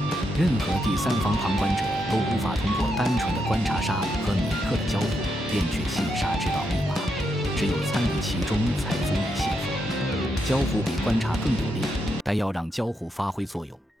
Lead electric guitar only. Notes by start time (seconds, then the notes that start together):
Already playing: D6
0.60 D5
0.69 G5
0.76 A#5
0.85 D6
0.97 C#6
1.10 D6
1.21 C#6
1.33 A#5
1.44 A5
1.58 G5
2.67 C#6
2.80 A#5
2.94 G#5
3.05 A5
3.17 G5
3.29 A5
3.36 A#5
3.46 G5
3.52 F5
3.65 G5
3.77 A#5
3.90 G#5
4.03 A5
4.14 F5
4.27 D5
4.39 E5
4.51 F5
4.62 E5
4.75 D5
4.88 D5
5.97 F5
6.09 F#5
6.22 G5
6.35 A5
6.47 G5
6.60 F5
6.72 E5
6.86 D#5
6.97 D5
7.08 C#5
7.20 A#4
7.33 A4
7.46 G4
7.58 A4
7.71 A#4
7.82 C#5
7.94 D5
8.06 G4
8.91 D5
9.02 D#5
9.15 E5
9.29 F5
9.39 G5
9.51 E5
9.63 C#5
9.76 C5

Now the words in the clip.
任何第三方旁观者都无法通过单纯的观察沙和米克的交互便确信沙知道密码，只有参与其中才足以信服。交互比观察更有利，但要让交互发挥作用，